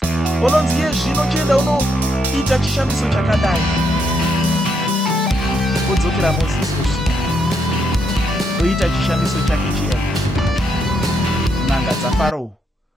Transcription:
<<
  \new Staff \with { instrumentName = "Lead electric guitar" } { \time 4/4 \key e \minor \tempo 4 = 136 r1 | r2. r8 d''8 | b'2 b'4. a'8 | g'8 g'2 r4 b'8~ |
b'2 b'8. d''8. e''8~ | e''4. r2 d''8 | b'2 b'4. a'8 | }
  \new Staff \with { instrumentName = "Clean electric guitar" } { \clef bass \time 4/4 \key e \minor e8 fis'8 g8 b8 fis'8 b8 g8 b8 | c8 e'8 g8 g,8 d'8 b8 g8 b8 | <e g b>8 e8 <e g>8 <e g b>8 <e g>8 <e g b>8 <e g>8 <e g>8 | <c g c'>8 c8 <c g>8 <g, d g>8 <g, d>8 <g, d g>8 <g, d>8 <g, d>8 |
<e g b>8 <e g>8 <e g>8 <e g b>8 <e g>8 <e g b>8 <e g>8 <e g>8 | <c g c'>8 <c g>8 <c g>8 <g, d g>8 <g, d>8 <g, d g>8 <g, d>8 <g, d>8 | <e g b>8 <e g>8 <e g>8 <e g b>8 e8 <e g b>8 e8 <e g>8 | }
  \new Staff \with { instrumentName = "Distorted electric guitar" } { \clef bass \time 4/4 \key e \minor r1 | r1 | <e g b>8 <e g>8 <e g>8 <e g b>8 <e g>8 <e g b>8 <e g>8 <e g>8 | <c g c'>8 <c g>8 <c g>8 <g, d g>8 <g, d>8 <g, d g>8 <g, d>8 <g, d>8 |
<e g b>8 <e g>8 <e g>8 <e g b>8 <e g>8 <e g b>8 <e g>8 <e g>8 | <c g c'>8 <c g>8 <c g>8 <g, d g>8 <g, d>8 <g, d g>8 <g, d>8 <g, d>8 | <e g b>8 <e g>8 <e g>8 <e g b>8 <e g>8 <e g b>8 <e g>8 <e g>8 | }
  \new Staff \with { instrumentName = "Picked electric bass" } { \clef bass \time 4/4 \key e \minor e,2 b,,8 b,,4. | c,4. g,,4 d,4. | e,8 e,2 r4. | c,4. g,,4 g,,4 fis,,16 r16 |
e,,8 e,,2 r4. | c,4. g,,4 g,,4 g,,16 r16 | e,,8 e,,2 r4. | }
  \new DrumStaff \with { instrumentName = "Drums" } \drummode { \time 4/4 hh8 hh8 hh8 hh8 hh8 hh8 hh8 hh8 | hh8 hh8 hh8 hh8 hh8 hh8 tommh8 toml16 tomfh16 | cymc8 hho8 hho8 hho8 hho8 hho8 hho8 hho8 | <hho bd>8 hho8 <hho sn>8 bd8 hho8 <hho bd>8 <hho sn>8 <hho bd>8 |
<hho bd>8 hho8 <hho sn>8 hho8 <hho bd>16 sn16 <hho bd>8 <hho sn>8 <hho bd>8 | <hho bd>8 hho8 <hho sn>16 sn16 <hho bd>8 hho8 <hho bd>8 sn16 tommh16 toml16 tomfh16 | <hho bd>8 hho8 <hho sn>8 hho8 <hho bd>8 <hho bd>8 <hho sn>8 <hho bd>8 | }
>>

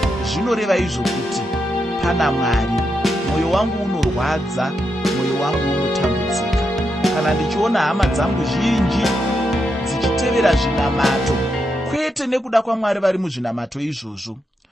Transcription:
<<
  \new Staff \with { instrumentName = "Upright piano" } { \time 4/4 \key g \minor \tempo 4 = 60 << { r1 | r4. des''8 ees''16 f''8. ges''16 aes''16 aes''8 | r1 | } \\ { g4 <f' g' bes'>4 <f' g' bes'>4 <f' g' bes'>4 | ges4 <ges' aes' bes'>4 <ges' aes' bes'>4 <ges' aes' bes'>4 | c4 <e' bes' c''>4 <e' bes' c''>4 <e' bes' c''>4 | } >> }
  \new Staff \with { instrumentName = "Clean electric guitar" } { \time 4/4 \key g \minor r1 | r1 | c8 bes8 g'8 c'8 g'8 bes8 g'8 bes8 | }
  \new Staff \with { instrumentName = "String section" } { \time 4/4 \key g \minor << { <f g'>1 | <ges aes'>1 | <c e'>1 | } \\ { bes1 | bes1~ | bes1 | } >> }
  \new Staff \with { instrumentName = "Bass clarinet" } { \clef bass \time 4/4 \key g \minor r1 | r1 | c,4. c,8 c,4. e,8 | }
  \new DrumStaff \with { instrumentName = "Drums" } \drummode { \time 4/4 <bd tomfh>8. tomfh16 sn8 tomfh8 tomfh8 bd16 tomfh16 sn16 tomfh16 tomfh8 | <bd tomfh>8. tomfh16 sn8 tomfh8 tomfh8 bd16 tomfh16 sn16 tomfh8. | <bd tomfh>8. tomfh16 sn8 tomfh8 tomfh8 bd16 tomfh16 sn16 tomfh8. | }
>>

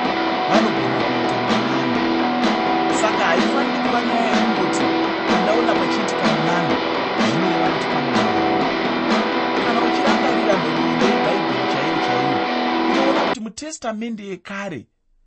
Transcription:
<<
  \new Staff \with { instrumentName = "Overdriven electric guitar" } { \clef bass \time 4/4 \key e \minor \tempo 4 = 126 <e, b, e g b e'>8 <e g b e'>8 <e g b e'>4 <e, b, e g b e'>8 <e g b e'>8 <e g b e'>8 <e g b e'>8 | <e, b, e g b e'>8 <e g b e'>8 <e g b e'>4 <e, b, e g b e'>8 <e g b e'>8 <e g b e'>8 <e g b e'>8 | <e, b, e g b e'>8 <e g b e'>8 <e g b e'>4 <e, b, e g b e'>8 <e g b e'>8 <e g b e'>8 <e g b e'>8 | <e, b, e g b e'>8 <e g b e'>8 <e g b e'>4 <e, b, e g b e'>8 <e g b e'>8 <e g b e'>8 <e g b e'>8 |
<e, b, e g b e'>8 <e g b e'>8 <e g b e'>4 <e, b, e g b e'>8 <e g b e'>8 <e g b e'>8 <e g b e'>8 | <e, b, e g b e'>8 <e g b e'>8 <e g b e'>4 <e, b, e g b e'>8 <e g b e'>8 <e g b e'>8 <e g b e'>8 | <e, b, e g b e'>8 <e g b e'>8 <e g b e'>4 <e, b, e g b e'>8 <e g b e'>8 <e g b e'>8 <e g b e'>8 | }
  \new Staff \with { instrumentName = "Picked electric bass" } { \clef bass \time 4/4 \key e \minor e,,4 e,,8 d,8 e,,8 e,,8 e,,8 e,,8 | e,,8 e,,8 e,,8 e,8 e,,8 e,,8 e,4 | e,,4 e,,8 d,8 e,,8 e,,8 e,,8 e,,8 | e,,8 e,,8 e,,8 e,8 e,,8 e,,8 e,4 |
e,,4 e,,8 d,8 e,,8 e,,8 e,,8 e,,8 | e,,8 e,,8 e,,8 e,8 e,,8 e,,8 e,4 | r1 | }
  \new DrumStaff \with { instrumentName = "Drums" } \drummode { \time 4/4 <bd tomfh>8 tomfh8 <sn tomfh>8 <bd tomfh>8 <bd tomfh>8 <bd tomfh>8 <sn tomfh>8 tomfh8 | <bd tomfh>8 tomfh8 <sn tomfh>8 <bd tomfh>8 <bd tomfh>8 <bd tomfh>8 <sn tomfh>8 tomfh8 | <bd tomfh>8 tomfh8 <sn tomfh>8 <bd tomfh>8 <bd tomfh>8 <bd tomfh>8 <sn tomfh>8 tomfh8 | <bd tomfh>8 tomfh8 <sn tomfh>8 <bd tomfh>8 <bd tomfh>8 <bd tomfh>8 <sn tomfh>8 tomfh8 |
<bd tomfh>8 tomfh8 <sn tomfh>8 <bd tomfh>8 <bd tomfh>8 <bd tomfh>8 <sn tomfh>8 tomfh8 | <bd tomfh>8 tomfh8 <sn tomfh>8 <bd tomfh>8 <bd tomfh>8 <bd tomfh>8 <sn tomfh>8 tomfh8 | r4 r4 r4 sn8 toml16 tomfh16 | }
>>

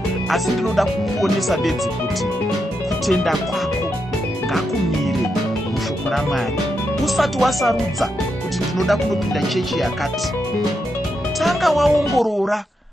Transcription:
<<
  \new Staff \with { instrumentName = "Clean electric guitar" } { \time 5/4 \key b \mixolydian \tempo 4 = 147 a'16 b'8 a'16 fis'8 a'8 cis''8 b'16 fis''16 dis''16 cis''16 a'16 b'8 cis''16 a'16 dis''16~ | dis''16 b'8 gis'16 cis''8 b'16 cis''16 dis''16 cis''16 dis''8 r16 e''16 cis''8 b'16 cis''16 fis''8 | a'16 b'8 a'16 fis'8 a'8 cis''8 b'16 fis''16 dis''16 cis''16 a'16 b'8 cis''16 a'16 d''16~ | d''16 b'8 a'16 d''8 b'16 cis''16 d''16 cis''16 d''8 r16 fis''16 d''8 cis''16 d''16 g''8 |
a'16 b'8 a'16 fis'8 a'8 cis''8 b'16 fis''16 dis''16 cis''16 a'16 b'8 cis''16 a'16 dis''16~ | dis''16 b'8 gis'16 cis''8 b'16 cis''16 dis''16 cis''16 dis''8 r16 e''16 cis''8 b'16 cis''16 fis''8 | }
  \new Staff \with { instrumentName = "Clean electric guitar" } { \time 5/4 \key b \mixolydian << { <fis cis' gis'>8 a'4 cis'8 gis'4 cis'8 gis'8 cis'8 fis'16 a'16 | gis'8 cis''4 gis'8 b'4 gis'8 b'8 gis'8 b'8 | fis'8 b'4 fis'8 b'4 fis'8 gis'8 fis'8 b'8 | d'8 g'4 d'8 g'4 d'8 fis'8 d'8 g'8 |
cis'8 a'4 cis'8 fis'16 gis'8. cis'8 fis'16 gis'16 cis'8 a'8 | dis'8 fis'4 dis'8 gis'4 dis'8 fis'8 dis'8 fis'8 | } \\ { b,4 fis4. fis,4. b,4 | b,4 e4. b,4. b,4 | a,4 e4. e4. a,4 | b,4 g4. b,4. b,4 |
b,4 fis4. fis,4. b,4 | b,4 e4. b,4. b,4 | } >> }
  \new Staff \with { instrumentName = "Fingered electric bass" } { \clef bass \time 5/4 \key b \mixolydian b,,8 r16 b,,8 r16 dis,8 r16 gis,8. b,8 r16 b,8 r16 b,,16 r16 | b,,8 r16 gis,8 r16 b,,8. b,,8 r16 b,,8 r16 dis,8 r16 b,,8 | a,,8 r16 a,,8 r16 cis,8 r16 fis,8. a,8 r16 a,8 r16 a,,16 r16 | b,,8 r16 cis,8 r16 d,8. b,,8 r16 b,,8 r16 fis,,8 r16 b,,8 |
b,,8 r16 b,,8 r16 dis,8 r16 gis,8. b,8 r16 b,8 r16 b,,16 r16 | b,,8 r16 gis,8 r16 b,,8. b,,8 r16 b,,8 r16 dis,8 r16 b,,8 | }
  \new DrumStaff \with { instrumentName = "Drums" } \drummode { \time 5/4 <hh bd>8 hh8 <hh sn>8 hh8 <hh bd sn>8 <hh bd sn>8 <hh sn>8 <hh bd sn>8 <hh bd>8 <hh sn>8 | <hh bd>8 hh8 <hh sn>8 hh8 <hh bd>8 <hh bd sn>8 <hh sn>8 hh8 <hh bd>8 hh8 | <hh bd>8 hh8 <hh sn>8 <hh sn>8 <hh bd>8 <hh bd sn>8 <hh sn>8 <hh bd>8 <hh bd sn>8 hh8 | <hh bd>8 hh8 <hh sn>8 hh8 <hh bd sn>8 <hh bd>8 <hh sn>8 hh8 <hh bd>8 hh8 |
<hh bd>8 hh8 <hh sn>8 <hh sn>8 <hh bd>8 <hh bd>8 <hh sn>8 <hh bd sn>8 <hh bd sn>8 hh8 | <hh bd>8 hh8 <hh sn>8 hh8 <hh bd>8 <hh bd>8 <hh sn>8 <hh sn>8 <hh bd>8 sn8 | }
>>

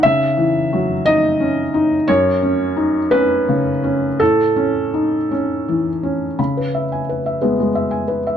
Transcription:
\new Staff \with { instrumentName = "Felt piano" } { \time 6/8 \key cis \minor \tempo 4. = 58 << { e''4. dis''4. | cis''4. b'4. | a'4. r4. | b''16 b'16 e''16 gis''16 b'16 e''16 b'16 gis16 e''16 gis''16 b'16 e''16 | } \\ { <cis dis'>8 e8 fis8 dis'8 cis'8 dis'8 | fis,8 cis'8 dis'8 cis'8 cis8 cis'8 | a,8 cis'8 dis'8 cis'8 e8 cis'8 | cis4. <gis b>4. | } >> }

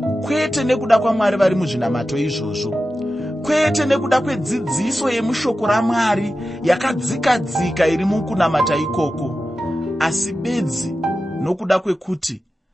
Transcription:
<<
  \new Staff \with { instrumentName = "Felt piano" } { \time 4/4 \key gis \minor \tempo 4 = 63 e''4 dis''4 b'4 dis''8 r8 | \key ees \major f''4 bes''4 aes''2 | g''4 c'''4 bes''4. g''8 | }
  \new Staff \with { instrumentName = "Felt piano" } { \clef bass \time 4/4 \key gis \minor gis,16 gis'16 dis16 gis16 b16 gis16 dis16 gis16 dis16 gis'16 dis16 gis16 b16 gis16 dis16 gis16 | \key ees \major aes,16 f'16 ees16 aes16 c'16 aes16 ees16 aes16 bes,16 f'16 d16 bes16 ces'16 bes16 d16 bes16 | ees,16 g'16 ees16 bes,16 bes16 bes,16 ees16 bes,16 e,16 g'16 g16 e16 c'16 e16 g16 e16 | }
>>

